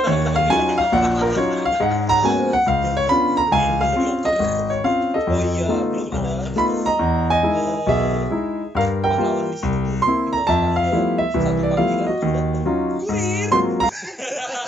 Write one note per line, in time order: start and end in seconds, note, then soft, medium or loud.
0.07 0.44 D#2 medium
0.07 0.34 C#5 medium
0.36 0.49 F5 loud
0.50 0.79 F#3 medium
0.50 0.80 C#4 medium
0.50 0.79 D#4 medium
0.50 0.80 F4 medium
0.50 0.77 G#5 loud
0.78 0.92 F5 loud
0.92 1.30 A#1 medium
0.92 1.30 A#2 medium
0.92 1.20 F#5 loud
1.21 1.35 A#4 medium
1.36 1.66 F#3 medium
1.36 1.66 C#4 medium
1.36 1.66 D#4 soft
1.36 1.66 F4 medium
1.36 1.64 C#5 medium
1.65 1.79 F5 loud
1.80 2.17 G#2 medium
1.80 2.17 G#3 medium
1.80 2.09 F#5 medium
2.09 2.23 A#5 loud
2.23 2.53 G#3 medium
2.23 2.53 A#3 soft
2.23 2.53 B3 medium
2.23 2.53 C#4 soft
2.23 2.53 F#4 medium
2.23 2.52 G#5 medium
2.53 2.66 F#5 loud
2.66 3.04 C#2 medium
2.66 2.95 F5 medium
2.97 3.05 C#5 loud
3.09 3.40 B3 medium
3.09 3.40 C#4 soft
3.09 3.40 D4 soft
3.09 3.40 F4 medium
3.09 3.39 B5 loud
3.37 3.53 A#5 loud
3.52 3.90 C#2 medium
3.52 3.79 F5 medium
3.52 3.82 G#5 loud
3.81 4.26 F5 medium
3.95 4.26 C4 medium
3.95 4.26 C#4 soft
3.95 4.26 F4 medium
4.25 4.70 D#5 loud
4.39 4.77 G#1 medium
4.70 4.84 C#5 medium
4.84 5.14 C4 medium
4.84 5.14 C#4 soft
4.84 5.14 F4 medium
4.84 5.13 F5 medium
5.14 5.97 A4 medium
5.14 5.54 D#5 medium
5.27 5.65 F2 medium
5.68 5.99 A3 medium
5.68 6.00 B3 soft
5.68 6.00 D#4 soft
5.68 6.00 F4 medium
6.12 6.50 C2 medium
6.56 6.87 A3 medium
6.56 6.87 B3 soft
6.56 6.87 D#4 soft
6.56 6.87 F4 medium
6.56 6.64 B5 loud
6.86 7.30 D#5 medium
6.86 7.26 A#5 loud
6.99 7.37 E2 medium
7.30 8.13 D#5 medium
7.30 7.89 G#5 medium
7.43 7.74 G#3 medium
7.43 7.74 D#4 soft
7.43 7.74 E4 medium
7.87 8.24 B1 medium
7.87 8.71 G#4 medium
7.87 8.77 E5 medium
8.30 8.61 G#3 medium
8.30 8.61 D#4 soft
8.30 8.61 E4 medium
8.75 9.12 G2 medium
8.75 9.03 A#4 medium
8.75 8.83 F5 medium
9.04 9.86 A#4 medium
9.04 9.86 G5 medium
9.18 9.48 G3 medium
9.18 9.48 A#3 soft
9.18 9.48 F4 medium
9.63 9.99 C2 medium
10.02 10.30 C6 loud
10.07 10.35 A#3 soft
10.07 10.36 C4 soft
10.07 10.36 E4 medium
10.33 10.48 A#5 medium
10.47 10.85 F2 medium
10.47 11.17 E5 medium
10.47 10.74 A5 loud
10.76 11.16 F5 medium
10.92 11.22 F3 medium
10.92 11.22 G3 soft
10.92 11.22 A3 soft
10.92 11.22 B3 medium
10.92 11.22 E4 medium
11.18 11.64 E5 medium
11.34 11.72 C2 medium
11.34 11.72 E3 medium
11.63 11.78 D5 medium
11.77 12.08 F3 medium
11.77 12.08 G3 soft
11.77 12.08 A3 soft
11.77 12.08 B3 soft
11.77 12.08 E4 medium
11.77 12.04 F5 medium
12.07 12.90 F#4 soft
12.07 12.47 D#5 medium
12.22 12.59 D#2 medium
12.65 12.95 F#3 medium
12.65 12.95 C#4 medium
12.65 12.95 D#4 soft
12.65 12.95 F4 medium
13.09 13.46 G#2 medium
13.51 13.81 F#3 medium
13.51 13.81 G#3 soft
13.51 13.81 A#3 soft
13.51 13.81 C4 soft
13.51 13.82 F4 medium
13.51 13.58 C6 loud
13.80 13.89 F5 medium
13.80 13.89 A#5 loud